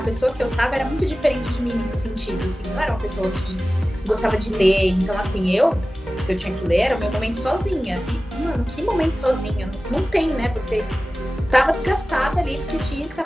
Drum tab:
CC |----------------|----------------|----------------|x---------------|
RD |--x---x---x---x-|--x---x---x---x-|--x---x---x---x-|--x---x---x---x-|
HH |xxoxxxoxxxoxxxox|xxoxxxoxxxoxxxox|xxoxxxoxxxoxxxox|xxoxxxoxxxoxxxox|
CP |----x-------x---|----x-------x---|----x-x-----x---|----x-------x---|
SD |-r--------------|-r--r------r----|-r--r-----------|-r--r------r----|
BD |o---o---o---o---|o---o---o---o---|o---o---o---o---|o---o---o---o---|

CC |----------------|----------------|----------------|
RD |--x---x---x---x-|--x---x---x---x-|--x---x---x---x-|
HH |xxoxxxoxxxoxxxox|xxoxxxoxxxoxxxox|xxoxxxoxxxoxxxox|
CP |----x-------x---|----x-------x---|----x-------x---|
SD |-r--------------|-r--r------r----|-r--------------|
BD |o---o---o---o---|o---o---o---o---|o---o---o---o---|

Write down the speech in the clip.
pessoa que eu tava era muito diferente de mim nesse sentido, assim, não era uma pessoa que gostava de ler, então, assim, eu, se eu tinha que ler, era o meu momento sozinha. E, mano, que momento sozinha? Não, não tem, né? Você estava desgastada ali porque tinha que estar